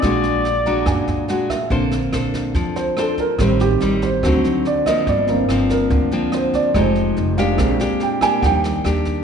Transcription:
Already playing: D5
0.01 A#1 A#2 G#3 D4 F#4 G#4, kick, cross-stick, snare
0.07 C#6
0.24 snare
0.45 snare
0.66 G#3 D4 F#4 A#5, kick, snare
0.86 F#2 A#2 G#5, kick, cross-stick, snare
1.08 F#2, snare
1.28 G#3 D4 F#4 F#5, snare
1.50 E5, kick, cross-stick, snare
1.70 A#1 D3 A#3 C4 D4 A4 C5, kick, snare
1.91 snare
2.13 A#1 D4 A4 C5, cross-stick, snare
2.34 kick, snare
2.54 F2 F3, kick, snare
2.76 C5, snare
2.97 D4 A4 C5, cross-stick, snare
3.18 A#4, kick, snare
3.39 A1 A2 D#3 G3 C4 D#4 C5, kick, cross-stick, snare
3.60 G4, snare
3.80 A1 G3 C4 D#4, snare
4.02 C5, kick, snare
4.23 D2 D3 F#3 C4 D#4, kick, cross-stick, snare
4.44 snare
4.65 D5, snare
4.86 F3 A#3 C4 D#5, kick, cross-stick, snare
5.07 G1 G2 D5, kick, snare
5.27 F3 A#3 C4, snare
5.49 G1 F3 A#3 C4, cross-stick, snare
5.69 A#4, kick, snare
5.90 D2 D3, kick, snare
6.11 F3 A#3 C4, snare
6.32 C5, cross-stick, snare
6.53 D5, kick, snare
6.74 F1 F3 G#3 D#4 G4 C5, kick, cross-stick, snare
6.96 snare
7.16 F1, snare
7.37 G#3 D4 G4 F5, kick, snare
7.58 A#1 A#2 G#3 C4 D4, kick, cross-stick, snare
7.80 G#3 D4 G4, snare
8.00 G5, snare
8.21 A#3 D4 G4 G#5, kick, cross-stick, snare
8.41 D#2 D#3 F3 G3 D4 F#5, kick, snare
8.46 G5
8.64 snare
8.84 D#2 A#3 D4 G4, cross-stick, snare
9.05 kick, snare

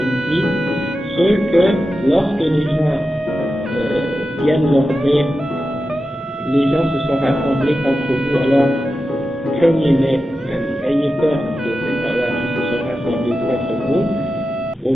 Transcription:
Already playing: E3 B3 C#4 D#4 F#4 G#4 B4
0.41 E3 B3 C#4 D#4 G#4
0.66 E3 B3 C#4 D#4 G#4
0.94 C#5
1.15 E3 B3 C#4 D#4 G#4
1.52 E3 B3 C#4 D#4 G#4
1.65 F#3 A#3 C#4 E4 A#4
1.92 A#4
2.17 G#4
2.42 A#4
2.67 D#5
3.27 F#3 A#3 C#4 E4 A#4
3.38 F3 A3 C4 D#4 G4
3.65 B4
3.89 E3 G#3 B3 D4 G#4
4.37 E3 G#3 B3 D4 G#4
4.63 E3 G#3 B3 D4 G#4
4.89 D5
5.13 E3 G#3 B3 D4 G#4
5.39 E5
5.49 E3 G#3 B3 D4 F#4
5.56 G#4
5.90 E5
7.23 E3 A3 B3 C#4 G#4
7.35 E3 A3 B3 C#4 A4
7.62 B4
7.84 E3 B3 C#4 D#4 G#4
8.34 E3 B3 C#4 D#4 F#4
8.58 E3 B3 C#4 D#4 G#4
8.85 C#5
9.07 E3 B3 C#4 D#4 G#4
9.44 E3 B3 C#4 D#4 G#4
9.57 F#3 A#3 C#4 E4 A4
9.64 A#4
9.84 A#4
10.34 C#5
10.82 D#5
11.18 F#3 A#3 C#4 E4 A#4
11.30 F3 G3 C4 D#4 G4
11.37 A3
11.58 B4
11.81 E3 G#3 B3 D4 F#4
11.87 G#4
12.30 E3 G#3 B3 D4 G#4
12.55 E3 G#3 B3 D4 G#4
12.81 D5
13.04 E3 G#3 B3 D4 G#4
13.31 E5
13.41 E3 G#3 B3 D4 G#4
13.78 E3 A3 B3 C#4 G#4 E5

